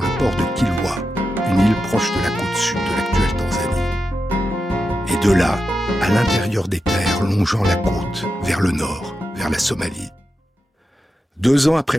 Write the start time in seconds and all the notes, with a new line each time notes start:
Already playing: A4
0.00 F1 C3 D#3 A3 C4 F4 A4 A5
0.18 F1 A3 C4 F4, high conga
0.38 C3 D#3 A3 C4 F4 C5 C6, high conga, low agogo
0.57 F1 A3 C4 F4 F5 F6
0.77 muted nylon-string guitar stroke, high conga, high timbale, low agogo
0.97 C4 C5 C6, high conga, low timbale
1.15 C3 D#3 A3 C4 F4, high conga, low timbale, low agogo
1.35 F3 A3 C4 F4 F5, high conga, low timbale
1.55 A#1 F3 G#3 C#4 F4 F5, high conga, low agogo
1.75 A#1 G#3 C#4 F4, high conga, low agogo
1.94 F3 G#3 C#4 F4 G#4 G#5, high conga, low agogo
2.13 A#1 F3 G#3 C#4 F4 F5
2.34 A#4, muted nylon-string guitar stroke, high conga, low agogo
2.54 A#3 A#4 A#5, high conga, low agogo
2.73 F3 G#3 C#4 F4 G#4 A#4 G#5, high conga
2.91 G#3 C#4 F4 F5, high conga, low agogo
2.95 F6
3.11 F1 C3 D#3 A3 C4 F4 A4 A5, high conga, low agogo
3.32 F1 A3 C4 F4, high conga
3.51 C3 D#3 A3 C4 F4 C5 C6, high conga, low agogo
3.71 F1 A3 C4 F4 F5 F6
3.91 muted nylon-string guitar stroke, high conga, low agogo
4.11 C4 C5 C6, high conga
4.30 C3 D#3 A3 C4 F4, high conga, low timbale, low agogo
4.50 F3 A3 C4 F4 F5, high conga
4.69 A#1 F3 G#3 C#4 F4 F5, high conga, low agogo
4.89 A#1 G#3 C#4 F4, high conga, low agogo
5.08 F3 G#3 C#4 F4 G#4 G#5, high conga, low agogo
5.28 A#1 F3 G#3 C#4 F4 F5
5.48 G#4, muted nylon-string guitar stroke, high conga, low agogo
5.68 A#3 A#4 A#5, high conga, low agogo
5.87 F3 G#3 C#4 F4 G#4 G#5, high conga, low timbale
6.06 G#3 C#4 F4 A#4 F5 F6, high conga, low agogo
6.26 F2 C4 D#4 F4 A4 C5, high conga, high timbale
6.86 F2 C4 D#4 F4 A4 C5, high conga, high timbale
7.06 F2 C4 D#4 F4 A4 C5, high conga, high timbale
7.64 F2 C4 D#4 F4 A4 C5, high conga, high timbale
7.83 A#1 F3 G#3 C#4 F4 F5, high conga, low agogo
8.04 A#1 G#3 C#4 F4, high conga, low agogo
8.22 F3 G#3 C#4 F4 G#4 G#5, high conga, low agogo
8.42 A#1 F3 G#3 C#4 F4 F5
8.63 muted nylon-string guitar stroke, high conga, low agogo
8.81 A#3 A#4 A#5, high conga, low agogo
9.00 F3 G#3 C#4 F4 G#4 G#5, high conga
9.20 G#3 C#4 F4 F5 F6, high conga, low agogo
9.39 F1 C3 D#3 A3 C4 F4 A4 A5, high conga, low agogo
9.58 F1 A3 C4 F4, high conga
9.79 C3 D#3 A3 C4 F4 C5 C6, high conga, low agogo
9.97 F1 A3 F4 F5 F6
10.18 muted nylon-string guitar stroke, high conga, low agogo
10.37 C4 C5 C6, high conga
10.56 C3 D#3 A3 C4 F4, high conga, low timbale, low agogo
10.76 F3 A3 C4 F4 F5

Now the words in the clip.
le port de Kilwa, une île proche de la côte sud de l'actuelle Tanzanie. Et de là, à l'intérieur des terres longeant la côte, vers le nord, vers la Somalie. Deux ans après